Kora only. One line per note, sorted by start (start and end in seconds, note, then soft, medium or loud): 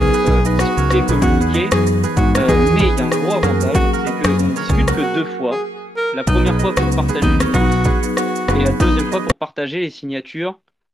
0.00 0.14 G#4 medium
0.00 0.20 A#4 medium
0.00 0.77 C#5 medium
0.14 1.09 G#4 medium
0.14 0.46 B4 medium
0.46 0.84 B4 medium
0.46 1.53 D#5 medium
0.77 1.15 A#4 medium
0.77 1.92 C#5 medium
1.09 1.41 G#4 medium
1.09 1.40 B4 medium
1.40 2.04 G#4 medium
1.40 1.54 B4 medium
1.54 2.03 B4 medium
1.54 2.48 D#5 medium
2.04 2.81 G#4 medium
2.04 2.42 B4 medium
2.35 2.55 A#4 medium
2.35 3.50 C#5 medium
2.48 2.80 B4 medium
2.48 3.55 D#5 medium
2.80 4.17 G#4 medium
2.80 3.49 B4 medium
3.43 3.94 F#4 medium
3.43 3.93 A#4 medium
3.93 4.88 F#4 medium
3.93 4.13 A#4 medium
4.06 4.63 B4 medium
4.06 5.14 D#5 medium
4.56 4.87 A#4 medium
4.56 5.71 C#5 medium
4.88 6.35 F#4 medium
4.88 6.15 A#4 medium
6.46 7.09 G#4 medium
6.46 6.59 B4 medium
6.59 7.08 B4 medium
6.59 7.53 D#5 medium
7.09 7.86 G#4 medium
7.09 7.47 B4 medium
7.40 7.60 A#4 medium
7.40 8.55 C#5 medium
7.54 7.85 B4 medium
7.54 8.61 D#5 medium
7.85 8.49 G#4 medium
7.85 8.48 B4 medium
8.48 8.99 G#4 medium
8.48 8.98 B4 medium
8.98 9.32 G#4 medium
8.98 9.12 B4 medium
9.12 9.32 B4 medium
9.12 9.32 D#5 medium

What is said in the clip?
euh, discuter, communiquer. Euh, mais il y a un gros avantage, c'est qu'on ne discute que deux fois. La première fois pour partager les nonces et la deuxième fois pour partager les signatures,